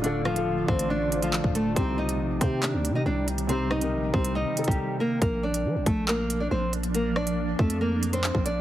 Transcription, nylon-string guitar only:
\new Staff \with { instrumentName = "Nylon-string guitar" } { \time 4/4 \key c \dorian \tempo 4 = 139 <d' d''>8 <f f'>4 <c' c''>8 <d' d''>8. <f f'>8. <a a'>8 | <c' c''>8 <ees' ees''>4 <c' c''>8 <d' d''>8. <ees' ees''>16 <d' d''>8 r8 | <c' c''>8 <ees' ees''>4 <c' c''>8 <ees' ees''>8. <g g'>8. <bes bes'>8 | <bes bes'>8 <d' d''>4 <a a'>8 <bes bes'>8. <d' d''>16 <c' c''>8 r8 |
<bes bes'>8 <d' d''>4 <a a'>8 <bes bes'>8. <c' c''>8. <d' d''>8 | }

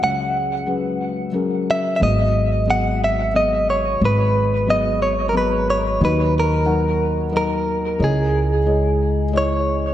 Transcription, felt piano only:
<<
  \new Staff \with { instrumentName = "Felt piano" } { \time 3/4 \key gis \minor \tempo 4 = 90 <fis cis' gis' cis''>4 <fis cis' gis' b'>4 <fis cis' gis' ais'>4 | <fis b gis' dis''>4 <fis b gis' dis''>4 <fis b gis' dis''>4~ | <fis b gis' dis''>4 <fis b gis' dis''>4 <fis b gis' dis''>4 | <fis dis' fis' dis''>4 <fis dis' ais' fis''>4 <fis dis' ais' dis''>4 |
<gis e' cis'' dis''>4 <gis e' cis'' dis''>4 <gis e' cis'' dis''>4 | }
  \new Staff \with { instrumentName = "Felt piano" } { \clef bass \time 3/4 \key gis \minor <cis, cis>2. | <gis,, gis,>2. | <gis,, gis,>2. | <dis, dis>2. |
<cis, cis>2. | }
>>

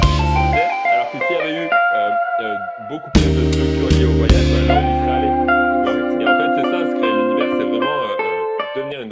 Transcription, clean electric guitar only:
\new Staff \with { instrumentName = "Clean electric guitar" } { \time 12/8 \key d \minor \tempo 4. = 51 <d'' c'''>16 a''16 g''16 f''16 g''16 f''16 d''16 c''16 d''8 f''2 r4. | r8 g''4 f''8 d''8 f''8 d''8 c''8 d''8 c''8 a'8 d''8 | }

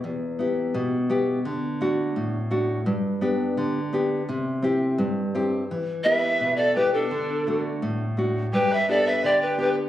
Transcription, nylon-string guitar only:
\new Staff \with { instrumentName = "Nylon-string guitar" } { \time 2/4 \key e \minor \tempo 4 = 85 e,8 <b e' g'>8 b,8 <b e' g'>8 | d8 <a d' fis'>8 a,8 <a d' fis'>8 | g,8 <b d' g'>8 d8 <b d' g'>8 | c8 <c' e' g'>8 g,8 <c' e' g'>8 |
e8 <b e' g'>8 b,8 <b e' g'>8 | d8 <a d' fis'>8 a,8 <a d' fis'>8 | g,8 <b d' g'>8 d8 <b d' g'>8 | }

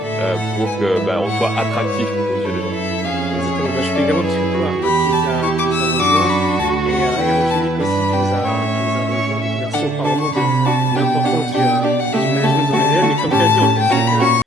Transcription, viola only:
\new Staff \with { instrumentName = "Viola" } { \time 2/4 \key a \major \tempo 4 = 101 e'2~ | e'2~ | e'4 cis'4 | cis'4 e'8 fis'8 |
\key d \major g'4 e'4 | d'4 fis'4 | e'4 d'4 | cis'4. r8 |
d'8 d'8 d'8 d'8 | d'8 d'8 d'8 d'8 | a8 a8 a8 a8 | cis'8 cis'8 cis'8 cis'8 | }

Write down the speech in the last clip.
euh, pour que bah, on soit attractif aux yeux des gens. Exactement. Bah, je fais également coucou à Ahmad qui nous a qui nous a rejoint et, euh, et Angélique aussi qui nous a qui nous a rejoint. Donc merci. On parle vraiment de l'importance du du management dans le MLM. Mais comme tu as dit en fait, c'est que